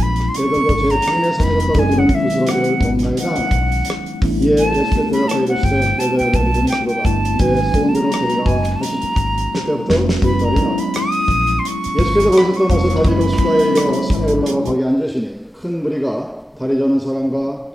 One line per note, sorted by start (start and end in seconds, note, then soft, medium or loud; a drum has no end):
0.00 0.27 A#1 medium
0.00 1.40 F#3 medium
0.00 1.41 G#3 medium
0.00 1.42 B3 medium
0.00 1.42 C#4 medium
0.00 1.78 E4 medium
0.00 0.30 B5 medium
0.00 closed hi-hat medium
0.16 closed hi-hat soft
0.20 cross-stick soft
0.29 0.38 C6 medium
0.34 0.92 C#6 loud
0.34 closed hi-hat medium
0.54 muted fingered electric bass stroke soft
0.54 closed hi-hat soft
0.69 0.98 G#1 medium
0.69 kick medium
0.69 closed hi-hat medium
0.90 1.45 A#5 loud
0.90 closed hi-hat soft
1.02 closed hi-hat medium
1.08 cross-stick medium
1.24 closed hi-hat soft
1.40 1.69 F1 medium
1.40 1.71 F#3 medium
1.40 1.71 G#3 medium
1.40 1.72 B3 medium
1.40 1.72 C#4 medium
1.40 1.72 D#4 medium
1.40 1.81 B5 medium
1.40 kick medium
1.40 closed hi-hat medium
1.60 closed hi-hat medium
1.74 2.03 F#1 medium
1.74 2.06 F#3 medium
1.74 2.06 G#3 medium
1.74 2.07 B3 medium
1.74 2.07 C#4 medium
1.74 2.07 E4 medium
1.74 kick loud
1.74 closed hi-hat medium
1.79 2.00 G#5 medium
1.91 closed hi-hat soft
1.99 2.16 F#5 medium
2.09 3.34 F#3 medium
2.09 3.35 G#3 medium
2.09 3.35 B3 medium
2.09 3.35 C#4 medium
2.09 kick medium
2.09 closed hi-hat medium
2.14 3.36 D#3 medium
2.14 2.52 E5 medium
2.30 closed hi-hat soft
2.47 2.92 F#5 medium
2.47 cross-stick loud
2.47 closed hi-hat medium
2.64 closed hi-hat soft
2.81 3.10 G#1 medium
2.81 kick medium
2.81 closed hi-hat medium
2.99 closed hi-hat soft
3.03 cross-stick soft
3.17 4.20 F#5 medium
3.17 closed hi-hat medium
3.36 muted fingered electric bass stroke soft
3.36 closed hi-hat soft
3.51 3.80 B1 medium
3.51 kick medium
3.51 closed hi-hat medium
3.72 closed hi-hat soft
3.85 closed hi-hat medium
3.90 cross-stick loud
4.06 closed hi-hat soft
4.22 4.79 A1 medium
4.22 4.84 G3 medium
4.22 4.84 A3 medium
4.22 4.84 B3 medium
4.22 4.30 C#4 medium
4.22 4.85 E4 medium
4.22 kick medium
4.22 cross-stick soft
4.22 open hi-hat soft
4.30 4.88 D4 medium
4.42 closed hi-hat medium
4.57 5.09 A5 loud
4.57 closed hi-hat medium
4.74 closed hi-hat soft
4.92 6.16 G3 medium
4.92 6.17 A3 medium
4.92 6.17 B3 medium
4.92 6.17 D4 medium
4.92 6.18 G4 medium
4.92 kick medium
4.92 closed hi-hat medium
5.13 5.30 B5 medium
5.13 closed hi-hat medium
5.28 5.47 A5 medium
5.28 cross-stick loud
5.28 closed hi-hat medium
5.47 5.66 F#5 medium
5.47 closed hi-hat soft
5.63 5.92 G1 medium
5.63 6.01 G5 medium
5.63 kick medium
5.63 closed hi-hat medium
5.82 closed hi-hat soft
5.86 cross-stick soft
5.99 6.18 A5 medium
5.99 closed hi-hat medium
6.19 6.37 G5 medium
6.19 muted fingered electric bass stroke soft
6.19 closed hi-hat soft
6.34 6.63 B1 medium
6.34 6.68 A5 medium
6.34 kick medium
6.34 closed hi-hat medium
6.54 closed hi-hat soft
6.67 6.87 G5 medium
6.67 closed hi-hat medium
6.73 cross-stick loud
6.88 7.07 G5 medium
6.88 closed hi-hat soft
7.05 7.34 G1 medium
7.05 7.35 G3 medium
7.05 7.36 A3 medium
7.05 7.36 B3 medium
7.05 7.36 D4 medium
7.05 7.36 E4 medium
7.05 7.42 A5 medium
7.05 kick medium
7.05 closed hi-hat medium
7.25 closed hi-hat medium
7.39 7.68 G#1 medium
7.39 7.71 F#3 medium
7.39 7.71 G#3 medium
7.39 7.71 A#3 medium
7.39 7.72 C#4 medium
7.39 7.72 D#4 medium
7.39 7.90 G#5 medium
7.39 kick medium
7.39 closed hi-hat medium
7.57 closed hi-hat soft
7.74 8.99 F#3 medium
7.74 8.99 G#3 medium
7.74 8.99 A#3 medium
7.74 9.00 C#4 medium
7.74 9.00 F#4 medium
7.74 kick medium
7.74 closed hi-hat medium
7.89 7.96 A5 medium
7.95 8.48 A#5 medium
7.95 closed hi-hat medium
8.12 cross-stick loud
8.12 closed hi-hat medium
8.30 closed hi-hat soft
8.46 8.74 F#1 medium
8.46 8.77 G#5 medium
8.46 kick medium
8.46 closed hi-hat medium
8.65 closed hi-hat soft
8.76 8.83 A5 medium
8.81 9.87 A#5 medium
8.81 closed hi-hat medium
9.02 muted fingered electric bass stroke soft
9.02 closed hi-hat soft
9.16 9.45 G#1 medium
9.16 kick medium
9.16 closed hi-hat medium
9.38 closed hi-hat soft
9.55 snare medium
9.88 10.16 F1 medium
9.88 10.18 F#3 medium
9.88 10.18 G#3 medium
9.88 10.19 A#3 medium
9.88 10.19 C#4 medium
9.88 10.19 F#4 medium
9.88 snare medium
10.09 snare medium
10.22 10.51 F#1 medium
10.22 10.53 F#3 medium
10.22 10.53 G#3 medium
10.22 10.54 B3 medium
10.22 10.54 C#4 medium
10.22 10.55 E4 medium
10.22 10.46 B5 medium
10.22 kick medium
10.22 closed hi-hat medium
10.39 closed hi-hat soft
10.44 10.81 A#5 medium
10.56 11.81 F#3 medium
10.56 11.82 G#3 medium
10.56 11.82 B3 medium
10.56 11.82 C#4 medium
10.56 11.82 E4 medium
10.56 kick medium
10.56 closed hi-hat medium
10.78 10.97 B5 medium
10.78 closed hi-hat medium
10.94 11.61 D#6 medium
10.94 cross-stick loud
10.94 closed hi-hat medium
11.12 closed hi-hat soft
11.28 11.57 A#1 medium
11.28 kick medium
11.28 closed hi-hat medium
11.47 closed hi-hat soft
11.59 11.69 C6 medium
11.65 12.39 C#6 loud
11.65 closed hi-hat medium
11.84 muted fingered electric bass stroke soft
11.84 closed hi-hat soft
11.99 12.27 G#1 medium
11.99 kick medium
11.99 closed hi-hat medium
12.20 closed hi-hat soft
12.32 closed hi-hat medium
12.38 12.58 B5 medium
12.38 cross-stick loud
12.54 12.71 C#6 medium
12.54 closed hi-hat soft
12.69 12.98 F1 medium
12.69 13.00 F#3 medium
12.69 13.00 G#3 medium
12.69 13.01 B3 medium
12.69 13.01 C#4 medium
12.69 13.01 E4 medium
12.69 13.01 C#6 medium
12.69 kick medium
12.69 closed hi-hat medium
12.90 closed hi-hat soft
13.01 13.10 C#6 medium
13.01 kick loud
13.05 13.33 F#1 medium
13.05 13.35 F#3 medium
13.05 13.36 G#3 medium
13.05 13.36 B3 medium
13.05 13.36 C#4 medium
13.05 13.37 E4 medium
13.05 14.47 B5 medium
13.05 closed hi-hat medium
13.21 closed hi-hat soft
13.38 14.63 F#3 medium
13.38 14.64 G#3 medium
13.38 14.64 B3 medium
13.38 14.64 C#4 medium
13.38 kick medium
13.38 closed hi-hat medium
13.42 14.65 E4 medium
13.59 closed hi-hat medium
13.75 cross-stick loud
13.75 closed hi-hat medium
13.93 closed hi-hat soft
14.10 14.39 G#1 medium
14.10 kick medium
14.10 closed hi-hat medium
14.28 closed hi-hat soft
14.46 closed hi-hat medium
14.65 muted fingered electric bass stroke soft
14.65 closed hi-hat soft